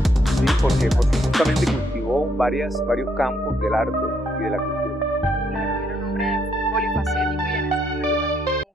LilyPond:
<<
  \new Staff \with { instrumentName = "Supersaw synth" } { \time 4/4 \key g \minor \tempo 4 = 139 r1 | d''8 r16 d''8 r4 d''8 r16 ees''16 r16 ees''8 | r16 c''8 r16 ees''8 r16 g''8 r16 d''8. r16 d''16 r16 | g''8 r16 a''8 r4 a''8 r16 a''16 r16 a''8 |
r16 fis''8 r16 a''8 r16 fis''8 r16 d''8. r16 c''16 r16 | }
  \new Staff \with { instrumentName = "Analog synth pad" } { \time 4/4 \key g \minor << { <c ees' d''>1 | <g a' bes'>1 | <c ees' d''>1 | <g a' bes'>1 |
<d fis'>1 | } \\ { c'1 | d'1 | c'1 | d'1~ |
d'1 | } >> }
  \new Staff \with { instrumentName = "Analog synth bass" } { \clef bass \time 4/4 \key g \minor r16 c,16 c,16 c,16 r16 c,16 c,16 c,16 r16 g,,16 c,16 c,16 r16 c,16 c,16 c,16 | g,,1 | c,1 | g,,1 |
d,1 | }
  \new DrumStaff \with { instrumentName = "Drums" } \drummode { \time 4/4 <hh bd>16 hh16 <hc hho>16 hh16 <hc hh bd>16 hh16 <hho toml>16 hh16 <hh bd>16 <hh toml>16 <hho sn>16 hh16 <hc hh sn>16 <hh sn>16 <hho toml>16 <hh sn>16 | r4 r4 r4 r4 | r4 r4 r4 r4 | r4 r4 r4 r4 |
r4 r4 r4 r4 | }
>>